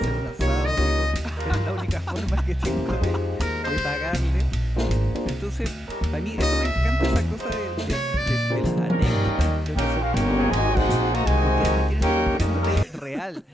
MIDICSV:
0, 0, Header, 1, 9, 480
1, 0, Start_track
1, 0, Tempo, 375000
1, 19, Time_signature, 4, 2, 24, 8
1, 16422, End_track
2, 0, Start_track
2, 0, Title_t, "Muted trumpet"
2, 0, Program_c, 0, 59
2, 530, Note_on_c, 0, 73, 92
2, 836, Note_on_c, 0, 75, 106
2, 855, Note_off_c, 0, 73, 0
2, 1472, Note_off_c, 0, 75, 0
2, 4380, Note_on_c, 0, 70, 78
2, 4656, Note_off_c, 0, 70, 0
2, 4664, Note_on_c, 0, 72, 88
2, 5262, Note_off_c, 0, 72, 0
2, 8226, Note_on_c, 0, 75, 100
2, 8499, Note_on_c, 0, 76, 97
2, 8519, Note_off_c, 0, 75, 0
2, 9146, Note_off_c, 0, 76, 0
2, 10152, Note_on_c, 0, 73, 96
2, 10465, Note_on_c, 0, 74, 101
2, 10485, Note_off_c, 0, 73, 0
2, 10924, Note_off_c, 0, 74, 0
2, 16422, End_track
3, 0, Start_track
3, 0, Title_t, "Trumpet section"
3, 0, Program_c, 1, 61
3, 11564, Note_on_c, 1, 67, 80
3, 11566, Note_on_c, 1, 75, 96
3, 11568, Note_on_c, 1, 70, 87
3, 11571, Note_on_c, 1, 61, 90
3, 12299, Note_off_c, 1, 67, 0
3, 12300, Note_off_c, 1, 75, 0
3, 12301, Note_off_c, 1, 70, 0
3, 12302, Note_off_c, 1, 61, 0
3, 12497, Note_on_c, 1, 73, 88
3, 12504, Note_on_c, 1, 70, 90
3, 12506, Note_on_c, 1, 79, 102
3, 12514, Note_on_c, 1, 63, 84
3, 12794, Note_off_c, 1, 73, 0
3, 12798, Note_off_c, 1, 70, 0
3, 12799, Note_off_c, 1, 79, 0
3, 12804, Note_off_c, 1, 63, 0
3, 12818, Note_on_c, 1, 77, 96
3, 12819, Note_on_c, 1, 61, 84
3, 12824, Note_on_c, 1, 67, 82
3, 12826, Note_on_c, 1, 70, 79
3, 12967, Note_off_c, 1, 70, 0
3, 12982, Note_on_c, 1, 70, 89
3, 12983, Note_on_c, 1, 79, 100
3, 12986, Note_off_c, 1, 61, 0
3, 12986, Note_off_c, 1, 77, 0
3, 12987, Note_on_c, 1, 73, 87
3, 12988, Note_off_c, 1, 67, 0
3, 12988, Note_on_c, 1, 63, 88
3, 13450, Note_on_c, 1, 66, 104
3, 13457, Note_on_c, 1, 75, 95
3, 13458, Note_on_c, 1, 80, 115
3, 13461, Note_on_c, 1, 72, 94
3, 13465, Note_off_c, 1, 70, 0
3, 13465, Note_off_c, 1, 79, 0
3, 13467, Note_off_c, 1, 63, 0
3, 13467, Note_off_c, 1, 73, 0
3, 13759, Note_off_c, 1, 72, 0
3, 13766, Note_on_c, 1, 68, 103
3, 13771, Note_on_c, 1, 78, 103
3, 13772, Note_off_c, 1, 66, 0
3, 13774, Note_on_c, 1, 72, 101
3, 13775, Note_on_c, 1, 63, 93
3, 13776, Note_off_c, 1, 75, 0
3, 13777, Note_off_c, 1, 80, 0
3, 14246, Note_off_c, 1, 72, 0
3, 14253, Note_off_c, 1, 68, 0
3, 14256, Note_off_c, 1, 78, 0
3, 14258, Note_off_c, 1, 63, 0
3, 14258, Note_on_c, 1, 82, 104
3, 14260, Note_on_c, 1, 66, 94
3, 14260, Note_on_c, 1, 75, 92
3, 14262, Note_on_c, 1, 72, 86
3, 14395, Note_off_c, 1, 66, 0
3, 14395, Note_off_c, 1, 75, 0
3, 14399, Note_off_c, 1, 72, 0
3, 14410, Note_on_c, 1, 66, 108
3, 14410, Note_on_c, 1, 75, 97
3, 14410, Note_on_c, 1, 80, 112
3, 14414, Note_on_c, 1, 72, 104
3, 14425, Note_off_c, 1, 82, 0
3, 15212, Note_off_c, 1, 66, 0
3, 15212, Note_off_c, 1, 75, 0
3, 15212, Note_off_c, 1, 80, 0
3, 15214, Note_off_c, 1, 72, 0
3, 15370, Note_on_c, 1, 70, 94
3, 15376, Note_on_c, 1, 63, 103
3, 15377, Note_on_c, 1, 79, 116
3, 15383, Note_on_c, 1, 73, 97
3, 15823, Note_off_c, 1, 70, 0
3, 15826, Note_off_c, 1, 63, 0
3, 15827, Note_off_c, 1, 79, 0
3, 15830, Note_off_c, 1, 73, 0
3, 15860, Note_on_c, 1, 75, 84
3, 15861, Note_on_c, 1, 61, 75
3, 15861, Note_on_c, 1, 70, 72
3, 15866, Note_on_c, 1, 67, 77
3, 16422, Note_off_c, 1, 61, 0
3, 16422, Note_off_c, 1, 67, 0
3, 16422, Note_off_c, 1, 70, 0
3, 16422, Note_off_c, 1, 75, 0
3, 16422, End_track
4, 0, Start_track
4, 0, Title_t, "Grand piano"
4, 0, Program_c, 2, 0
4, 504, Note_on_c, 2, 58, 63
4, 508, Note_on_c, 2, 63, 56
4, 513, Note_on_c, 2, 67, 56
4, 518, Note_on_c, 2, 65, 57
4, 521, Note_on_c, 2, 73, 72
4, 785, Note_off_c, 2, 58, 0
4, 787, Note_off_c, 2, 63, 0
4, 790, Note_off_c, 2, 67, 0
4, 792, Note_off_c, 2, 65, 0
4, 794, Note_off_c, 2, 73, 0
4, 979, Note_on_c, 2, 58, 70
4, 985, Note_on_c, 2, 63, 62
4, 986, Note_on_c, 2, 65, 63
4, 986, Note_on_c, 2, 73, 76
4, 990, Note_on_c, 2, 67, 61
4, 1263, Note_off_c, 2, 58, 0
4, 1266, Note_off_c, 2, 63, 0
4, 1266, Note_off_c, 2, 65, 0
4, 1266, Note_off_c, 2, 73, 0
4, 1268, Note_off_c, 2, 67, 0
4, 3393, Note_on_c, 2, 61, 54
4, 3394, Note_on_c, 2, 58, 64
4, 3402, Note_on_c, 2, 67, 61
4, 3403, Note_on_c, 2, 64, 53
4, 3405, Note_on_c, 2, 72, 69
4, 3671, Note_off_c, 2, 61, 0
4, 3672, Note_off_c, 2, 58, 0
4, 3676, Note_off_c, 2, 64, 0
4, 3676, Note_off_c, 2, 67, 0
4, 3677, Note_off_c, 2, 72, 0
4, 3854, Note_on_c, 2, 56, 64
4, 3856, Note_on_c, 2, 63, 56
4, 3860, Note_on_c, 2, 65, 59
4, 3870, Note_on_c, 2, 67, 63
4, 3871, Note_on_c, 2, 72, 73
4, 5200, Note_off_c, 2, 56, 0
4, 5201, Note_off_c, 2, 63, 0
4, 5203, Note_off_c, 2, 65, 0
4, 5208, Note_off_c, 2, 67, 0
4, 5209, Note_off_c, 2, 72, 0
4, 6088, Note_on_c, 2, 62, 60
4, 6092, Note_on_c, 2, 58, 63
4, 6094, Note_on_c, 2, 65, 54
4, 6101, Note_on_c, 2, 72, 67
4, 6102, Note_on_c, 2, 68, 56
4, 6543, Note_off_c, 2, 62, 0
4, 6544, Note_off_c, 2, 58, 0
4, 6546, Note_off_c, 2, 65, 0
4, 6549, Note_off_c, 2, 72, 0
4, 6550, Note_off_c, 2, 68, 0
4, 6586, Note_on_c, 2, 58, 54
4, 6588, Note_on_c, 2, 62, 57
4, 6588, Note_on_c, 2, 65, 52
4, 6594, Note_on_c, 2, 68, 54
4, 6598, Note_on_c, 2, 72, 65
4, 6732, Note_off_c, 2, 58, 0
4, 6733, Note_off_c, 2, 62, 0
4, 6733, Note_off_c, 2, 65, 0
4, 6736, Note_off_c, 2, 68, 0
4, 6738, Note_off_c, 2, 72, 0
4, 8164, Note_on_c, 2, 58, 70
4, 8166, Note_on_c, 2, 65, 69
4, 8167, Note_on_c, 2, 63, 65
4, 8169, Note_on_c, 2, 73, 81
4, 8172, Note_on_c, 2, 67, 64
4, 8458, Note_off_c, 2, 58, 0
4, 8459, Note_off_c, 2, 65, 0
4, 8460, Note_off_c, 2, 63, 0
4, 8461, Note_off_c, 2, 73, 0
4, 8463, Note_off_c, 2, 67, 0
4, 8954, Note_on_c, 2, 61, 70
4, 8958, Note_on_c, 2, 64, 65
4, 8959, Note_on_c, 2, 58, 81
4, 8964, Note_on_c, 2, 67, 69
4, 8972, Note_on_c, 2, 72, 79
4, 9117, Note_off_c, 2, 61, 0
4, 9119, Note_off_c, 2, 64, 0
4, 9120, Note_off_c, 2, 58, 0
4, 9122, Note_off_c, 2, 67, 0
4, 9126, Note_off_c, 2, 72, 0
4, 10883, Note_on_c, 2, 58, 76
4, 10883, Note_on_c, 2, 62, 66
4, 10883, Note_on_c, 2, 65, 72
4, 10893, Note_on_c, 2, 68, 69
4, 10899, Note_on_c, 2, 72, 81
4, 11505, Note_off_c, 2, 58, 0
4, 11505, Note_off_c, 2, 62, 0
4, 11505, Note_off_c, 2, 65, 0
4, 11510, Note_off_c, 2, 68, 0
4, 11513, Note_off_c, 2, 72, 0
4, 16422, End_track
5, 0, Start_track
5, 0, Title_t, "Trombone section"
5, 0, Program_c, 3, 61
5, 0, Note_on_c, 3, 55, 101
5, 0, Note_on_c, 3, 61, 96
5, 0, Note_on_c, 3, 63, 87
5, 0, Note_on_c, 3, 70, 114
5, 462, Note_off_c, 3, 63, 0
5, 465, Note_off_c, 3, 55, 0
5, 465, Note_off_c, 3, 61, 0
5, 466, Note_off_c, 3, 70, 0
5, 1759, Note_on_c, 3, 70, 104
5, 1763, Note_on_c, 3, 55, 100
5, 1766, Note_on_c, 3, 62, 90
5, 1767, Note_on_c, 3, 65, 93
5, 2381, Note_off_c, 3, 70, 0
5, 2382, Note_off_c, 3, 55, 0
5, 2384, Note_off_c, 3, 62, 0
5, 2385, Note_off_c, 3, 65, 0
5, 3686, Note_on_c, 3, 63, 96
5, 3688, Note_on_c, 3, 65, 90
5, 3693, Note_on_c, 3, 56, 93
5, 3694, Note_on_c, 3, 72, 108
5, 4305, Note_off_c, 3, 63, 0
5, 4306, Note_off_c, 3, 65, 0
5, 4308, Note_off_c, 3, 56, 0
5, 4309, Note_off_c, 3, 72, 0
5, 4651, Note_on_c, 3, 63, 81
5, 4651, Note_on_c, 3, 72, 102
5, 4652, Note_on_c, 3, 56, 98
5, 4662, Note_on_c, 3, 65, 81
5, 4765, Note_off_c, 3, 72, 0
5, 4766, Note_off_c, 3, 56, 0
5, 4766, Note_off_c, 3, 63, 0
5, 4772, Note_off_c, 3, 65, 0
5, 7527, Note_on_c, 3, 70, 94
5, 7529, Note_on_c, 3, 61, 86
5, 7534, Note_on_c, 3, 63, 83
5, 7545, Note_on_c, 3, 55, 93
5, 8147, Note_off_c, 3, 70, 0
5, 8148, Note_off_c, 3, 61, 0
5, 8151, Note_off_c, 3, 63, 0
5, 8156, Note_off_c, 3, 55, 0
5, 9451, Note_on_c, 3, 65, 90
5, 9453, Note_on_c, 3, 56, 98
5, 9465, Note_on_c, 3, 63, 102
5, 9469, Note_on_c, 3, 72, 113
5, 10070, Note_off_c, 3, 56, 0
5, 10070, Note_off_c, 3, 65, 0
5, 10077, Note_off_c, 3, 63, 0
5, 10078, Note_off_c, 3, 72, 0
5, 11375, Note_on_c, 3, 61, 92
5, 11377, Note_on_c, 3, 55, 98
5, 11381, Note_on_c, 3, 63, 92
5, 11384, Note_on_c, 3, 70, 116
5, 11991, Note_off_c, 3, 61, 0
5, 11992, Note_off_c, 3, 55, 0
5, 11994, Note_off_c, 3, 63, 0
5, 11996, Note_off_c, 3, 70, 0
5, 13278, Note_on_c, 3, 60, 100
5, 13280, Note_on_c, 3, 63, 102
5, 13283, Note_on_c, 3, 54, 102
5, 13284, Note_on_c, 3, 68, 126
5, 13893, Note_off_c, 3, 54, 0
5, 13898, Note_off_c, 3, 60, 0
5, 13899, Note_off_c, 3, 63, 0
5, 13905, Note_off_c, 3, 68, 0
5, 13909, Note_on_c, 3, 54, 84
5, 13914, Note_on_c, 3, 60, 77
5, 13914, Note_on_c, 3, 63, 77
5, 13921, Note_on_c, 3, 68, 93
5, 14135, Note_off_c, 3, 54, 0
5, 14138, Note_off_c, 3, 60, 0
5, 14138, Note_off_c, 3, 63, 0
5, 14143, Note_off_c, 3, 68, 0
5, 14866, Note_on_c, 3, 70, 112
5, 14872, Note_on_c, 3, 60, 84
5, 14882, Note_on_c, 3, 54, 99
5, 14884, Note_on_c, 3, 63, 83
5, 15093, Note_off_c, 3, 70, 0
5, 15096, Note_off_c, 3, 60, 0
5, 15103, Note_off_c, 3, 54, 0
5, 15104, Note_off_c, 3, 63, 0
5, 16164, Note_on_c, 3, 70, 119
5, 16168, Note_on_c, 3, 63, 94
5, 16169, Note_on_c, 3, 61, 97
5, 16174, Note_on_c, 3, 55, 100
5, 16281, Note_off_c, 3, 70, 0
5, 16284, Note_off_c, 3, 61, 0
5, 16284, Note_off_c, 3, 63, 0
5, 16287, Note_off_c, 3, 55, 0
5, 16422, End_track
6, 0, Start_track
6, 0, Title_t, "Trombone section"
6, 0, Program_c, 4, 61
6, 11536, Note_on_c, 4, 55, 86
6, 11536, Note_on_c, 4, 63, 75
6, 11537, Note_on_c, 4, 58, 78
6, 12285, Note_off_c, 4, 55, 0
6, 12285, Note_off_c, 4, 63, 0
6, 12286, Note_off_c, 4, 58, 0
6, 12473, Note_on_c, 4, 58, 82
6, 12478, Note_on_c, 4, 67, 93
6, 12482, Note_on_c, 4, 61, 92
6, 12781, Note_off_c, 4, 58, 0
6, 12784, Note_off_c, 4, 67, 0
6, 12786, Note_off_c, 4, 61, 0
6, 12792, Note_on_c, 4, 65, 80
6, 12972, Note_off_c, 4, 65, 0
6, 12978, Note_on_c, 4, 61, 86
6, 12982, Note_on_c, 4, 58, 89
6, 12982, Note_on_c, 4, 67, 88
6, 13452, Note_on_c, 4, 48, 91
6, 13455, Note_on_c, 4, 56, 102
6, 13461, Note_on_c, 4, 51, 96
6, 13463, Note_off_c, 4, 61, 0
6, 13464, Note_off_c, 4, 58, 0
6, 13464, Note_off_c, 4, 67, 0
6, 13759, Note_on_c, 4, 60, 88
6, 13761, Note_on_c, 4, 66, 90
6, 13764, Note_on_c, 4, 63, 92
6, 13774, Note_off_c, 4, 48, 0
6, 13775, Note_off_c, 4, 56, 0
6, 13778, Note_off_c, 4, 51, 0
6, 14241, Note_on_c, 4, 58, 94
6, 14250, Note_off_c, 4, 60, 0
6, 14251, Note_off_c, 4, 66, 0
6, 14252, Note_off_c, 4, 63, 0
6, 14382, Note_on_c, 4, 56, 107
6, 14383, Note_on_c, 4, 51, 100
6, 14386, Note_on_c, 4, 48, 107
6, 14417, Note_off_c, 4, 58, 0
6, 15198, Note_off_c, 4, 51, 0
6, 15198, Note_off_c, 4, 56, 0
6, 15199, Note_off_c, 4, 48, 0
6, 15354, Note_on_c, 4, 58, 96
6, 15355, Note_on_c, 4, 61, 90
6, 15365, Note_on_c, 4, 67, 85
6, 15815, Note_off_c, 4, 58, 0
6, 15815, Note_off_c, 4, 61, 0
6, 15820, Note_off_c, 4, 67, 0
6, 15848, Note_on_c, 4, 63, 75
6, 15849, Note_on_c, 4, 55, 78
6, 15851, Note_on_c, 4, 58, 69
6, 16422, Note_off_c, 4, 55, 0
6, 16422, Note_off_c, 4, 58, 0
6, 16422, Note_off_c, 4, 63, 0
6, 16422, End_track
7, 0, Start_track
7, 0, Title_t, "Upright bass"
7, 0, Program_c, 5, 32
7, 15, Note_on_c, 5, 34, 87
7, 310, Note_off_c, 5, 34, 0
7, 501, Note_on_c, 5, 36, 91
7, 967, Note_off_c, 5, 36, 0
7, 991, Note_on_c, 5, 37, 90
7, 1446, Note_off_c, 5, 37, 0
7, 1453, Note_on_c, 5, 39, 92
7, 1923, Note_off_c, 5, 39, 0
7, 1930, Note_on_c, 5, 43, 85
7, 2402, Note_off_c, 5, 43, 0
7, 2409, Note_on_c, 5, 41, 92
7, 2882, Note_off_c, 5, 41, 0
7, 2894, Note_on_c, 5, 36, 86
7, 3364, Note_off_c, 5, 36, 0
7, 3376, Note_on_c, 5, 40, 95
7, 3539, Note_on_c, 5, 36, 58
7, 3559, Note_off_c, 5, 40, 0
7, 3692, Note_off_c, 5, 36, 0
7, 3700, Note_on_c, 5, 34, 69
7, 3850, Note_off_c, 5, 34, 0
7, 3857, Note_on_c, 5, 41, 84
7, 4326, Note_off_c, 5, 41, 0
7, 4344, Note_on_c, 5, 39, 93
7, 4810, Note_off_c, 5, 39, 0
7, 4823, Note_on_c, 5, 37, 85
7, 5280, Note_off_c, 5, 37, 0
7, 5288, Note_on_c, 5, 36, 102
7, 5762, Note_off_c, 5, 36, 0
7, 5784, Note_on_c, 5, 34, 85
7, 6244, Note_off_c, 5, 34, 0
7, 6251, Note_on_c, 5, 32, 97
7, 6550, Note_off_c, 5, 32, 0
7, 6729, Note_on_c, 5, 36, 91
7, 7203, Note_off_c, 5, 36, 0
7, 7220, Note_on_c, 5, 38, 94
7, 7515, Note_off_c, 5, 38, 0
7, 7695, Note_on_c, 5, 39, 87
7, 8158, Note_off_c, 5, 39, 0
7, 8165, Note_on_c, 5, 37, 96
7, 8642, Note_off_c, 5, 37, 0
7, 8650, Note_on_c, 5, 36, 83
7, 9119, Note_off_c, 5, 36, 0
7, 9127, Note_on_c, 5, 40, 105
7, 9429, Note_off_c, 5, 40, 0
7, 9594, Note_on_c, 5, 41, 87
7, 10076, Note_off_c, 5, 41, 0
7, 10101, Note_on_c, 5, 48, 91
7, 10567, Note_off_c, 5, 48, 0
7, 10575, Note_on_c, 5, 46, 91
7, 11047, Note_off_c, 5, 46, 0
7, 11054, Note_on_c, 5, 50, 105
7, 11526, Note_off_c, 5, 50, 0
7, 11544, Note_on_c, 5, 46, 96
7, 11697, Note_off_c, 5, 46, 0
7, 11697, Note_on_c, 5, 43, 64
7, 11842, Note_off_c, 5, 43, 0
7, 11849, Note_on_c, 5, 39, 74
7, 12007, Note_off_c, 5, 39, 0
7, 12012, Note_on_c, 5, 39, 95
7, 12481, Note_off_c, 5, 39, 0
7, 12489, Note_on_c, 5, 34, 85
7, 12963, Note_off_c, 5, 34, 0
7, 12978, Note_on_c, 5, 31, 108
7, 13448, Note_off_c, 5, 31, 0
7, 13463, Note_on_c, 5, 32, 90
7, 13930, Note_off_c, 5, 32, 0
7, 13941, Note_on_c, 5, 34, 106
7, 14403, Note_off_c, 5, 34, 0
7, 14410, Note_on_c, 5, 36, 87
7, 14879, Note_off_c, 5, 36, 0
7, 14887, Note_on_c, 5, 37, 108
7, 15361, Note_off_c, 5, 37, 0
7, 15368, Note_on_c, 5, 39, 94
7, 15842, Note_off_c, 5, 39, 0
7, 15863, Note_on_c, 5, 41, 100
7, 16325, Note_off_c, 5, 41, 0
7, 16333, Note_on_c, 5, 43, 99
7, 16422, Note_off_c, 5, 43, 0
7, 16422, End_track
8, 0, Start_track
8, 0, Title_t, "Muted upright bass strokes"
8, 336, Note_on_c, 9, 29, 41
8, 464, Note_off_c, 9, 29, 0
8, 6575, Note_on_c, 9, 29, 44
8, 6703, Note_off_c, 9, 29, 0
8, 7534, Note_on_c, 9, 29, 44
8, 7662, Note_off_c, 9, 29, 0
8, 9436, Note_on_c, 9, 29, 44
8, 9564, Note_off_c, 9, 29, 0
8, 16422, End_track
9, 0, Start_track
9, 0, Title_t, "Drums"
9, 44, Note_on_c, 9, 51, 71
9, 172, Note_off_c, 9, 51, 0
9, 520, Note_on_c, 9, 44, 53
9, 520, Note_on_c, 9, 51, 73
9, 648, Note_off_c, 9, 44, 0
9, 648, Note_off_c, 9, 51, 0
9, 988, Note_on_c, 9, 51, 65
9, 1116, Note_off_c, 9, 51, 0
9, 1478, Note_on_c, 9, 44, 64
9, 1478, Note_on_c, 9, 51, 79
9, 1606, Note_off_c, 9, 44, 0
9, 1606, Note_off_c, 9, 51, 0
9, 1795, Note_on_c, 9, 51, 53
9, 1923, Note_off_c, 9, 51, 0
9, 1963, Note_on_c, 9, 51, 67
9, 2091, Note_off_c, 9, 51, 0
9, 2441, Note_on_c, 9, 44, 55
9, 2441, Note_on_c, 9, 51, 70
9, 2569, Note_off_c, 9, 44, 0
9, 2569, Note_off_c, 9, 51, 0
9, 2759, Note_on_c, 9, 38, 39
9, 2761, Note_on_c, 9, 51, 48
9, 2887, Note_off_c, 9, 38, 0
9, 2889, Note_off_c, 9, 51, 0
9, 2921, Note_on_c, 9, 51, 61
9, 3049, Note_off_c, 9, 51, 0
9, 3388, Note_on_c, 9, 44, 70
9, 3388, Note_on_c, 9, 51, 79
9, 3516, Note_off_c, 9, 44, 0
9, 3516, Note_off_c, 9, 51, 0
9, 3882, Note_on_c, 9, 51, 73
9, 4010, Note_off_c, 9, 51, 0
9, 4356, Note_on_c, 9, 44, 55
9, 4356, Note_on_c, 9, 51, 79
9, 4484, Note_off_c, 9, 44, 0
9, 4484, Note_off_c, 9, 51, 0
9, 4672, Note_on_c, 9, 51, 48
9, 4800, Note_off_c, 9, 51, 0
9, 4835, Note_on_c, 9, 51, 73
9, 4963, Note_off_c, 9, 51, 0
9, 5305, Note_on_c, 9, 44, 63
9, 5305, Note_on_c, 9, 51, 87
9, 5433, Note_off_c, 9, 44, 0
9, 5433, Note_off_c, 9, 51, 0
9, 5633, Note_on_c, 9, 51, 51
9, 5761, Note_off_c, 9, 51, 0
9, 5800, Note_on_c, 9, 51, 78
9, 5928, Note_off_c, 9, 51, 0
9, 6115, Note_on_c, 9, 38, 57
9, 6243, Note_off_c, 9, 38, 0
9, 6283, Note_on_c, 9, 44, 63
9, 6283, Note_on_c, 9, 51, 72
9, 6411, Note_off_c, 9, 44, 0
9, 6411, Note_off_c, 9, 51, 0
9, 6598, Note_on_c, 9, 51, 51
9, 6726, Note_off_c, 9, 51, 0
9, 6764, Note_on_c, 9, 51, 74
9, 6892, Note_off_c, 9, 51, 0
9, 7242, Note_on_c, 9, 44, 63
9, 7242, Note_on_c, 9, 51, 88
9, 7370, Note_off_c, 9, 44, 0
9, 7370, Note_off_c, 9, 51, 0
9, 7554, Note_on_c, 9, 51, 51
9, 7682, Note_off_c, 9, 51, 0
9, 7725, Note_on_c, 9, 51, 70
9, 7853, Note_off_c, 9, 51, 0
9, 8198, Note_on_c, 9, 44, 59
9, 8198, Note_on_c, 9, 51, 76
9, 8326, Note_off_c, 9, 44, 0
9, 8326, Note_off_c, 9, 51, 0
9, 8512, Note_on_c, 9, 51, 73
9, 8640, Note_off_c, 9, 51, 0
9, 8995, Note_on_c, 9, 38, 64
9, 9123, Note_off_c, 9, 38, 0
9, 9159, Note_on_c, 9, 44, 69
9, 9159, Note_on_c, 9, 51, 79
9, 9287, Note_off_c, 9, 44, 0
9, 9287, Note_off_c, 9, 51, 0
9, 9471, Note_on_c, 9, 51, 54
9, 9599, Note_off_c, 9, 51, 0
9, 9626, Note_on_c, 9, 51, 71
9, 9754, Note_off_c, 9, 51, 0
9, 9949, Note_on_c, 9, 38, 49
9, 10077, Note_off_c, 9, 38, 0
9, 10105, Note_on_c, 9, 38, 41
9, 10108, Note_on_c, 9, 44, 57
9, 10108, Note_on_c, 9, 51, 77
9, 10233, Note_off_c, 9, 38, 0
9, 10236, Note_off_c, 9, 44, 0
9, 10236, Note_off_c, 9, 51, 0
9, 10420, Note_on_c, 9, 36, 60
9, 10548, Note_off_c, 9, 36, 0
9, 10587, Note_on_c, 9, 51, 64
9, 10715, Note_off_c, 9, 51, 0
9, 11068, Note_on_c, 9, 47, 60
9, 11070, Note_on_c, 9, 44, 72
9, 11196, Note_off_c, 9, 47, 0
9, 11198, Note_off_c, 9, 44, 0
9, 11230, Note_on_c, 9, 47, 69
9, 11358, Note_off_c, 9, 47, 0
9, 11389, Note_on_c, 9, 47, 96
9, 11517, Note_off_c, 9, 47, 0
9, 11548, Note_on_c, 9, 49, 106
9, 11550, Note_on_c, 9, 36, 94
9, 11676, Note_off_c, 9, 49, 0
9, 11678, Note_off_c, 9, 36, 0
9, 12040, Note_on_c, 9, 44, 62
9, 12040, Note_on_c, 9, 51, 77
9, 12168, Note_off_c, 9, 44, 0
9, 12168, Note_off_c, 9, 51, 0
9, 12362, Note_on_c, 9, 51, 51
9, 12490, Note_off_c, 9, 51, 0
9, 12524, Note_on_c, 9, 51, 83
9, 12652, Note_off_c, 9, 51, 0
9, 13011, Note_on_c, 9, 44, 65
9, 13011, Note_on_c, 9, 51, 84
9, 13139, Note_off_c, 9, 44, 0
9, 13139, Note_off_c, 9, 51, 0
9, 13481, Note_on_c, 9, 51, 77
9, 13609, Note_off_c, 9, 51, 0
9, 13786, Note_on_c, 9, 36, 101
9, 13792, Note_on_c, 9, 49, 84
9, 13914, Note_off_c, 9, 36, 0
9, 13920, Note_off_c, 9, 49, 0
9, 13954, Note_on_c, 9, 44, 76
9, 14082, Note_off_c, 9, 44, 0
9, 14265, Note_on_c, 9, 51, 58
9, 14393, Note_off_c, 9, 51, 0
9, 14427, Note_on_c, 9, 51, 80
9, 14555, Note_off_c, 9, 51, 0
9, 14908, Note_on_c, 9, 44, 63
9, 14908, Note_on_c, 9, 51, 88
9, 15036, Note_off_c, 9, 44, 0
9, 15036, Note_off_c, 9, 51, 0
9, 15386, Note_on_c, 9, 51, 81
9, 15514, Note_off_c, 9, 51, 0
9, 15699, Note_on_c, 9, 36, 51
9, 15827, Note_off_c, 9, 36, 0
9, 15866, Note_on_c, 9, 44, 63
9, 15866, Note_on_c, 9, 51, 71
9, 15994, Note_off_c, 9, 44, 0
9, 15994, Note_off_c, 9, 51, 0
9, 16182, Note_on_c, 9, 51, 56
9, 16310, Note_off_c, 9, 51, 0
9, 16346, Note_on_c, 9, 51, 74
9, 16422, Note_off_c, 9, 51, 0
9, 16422, End_track
0, 0, End_of_file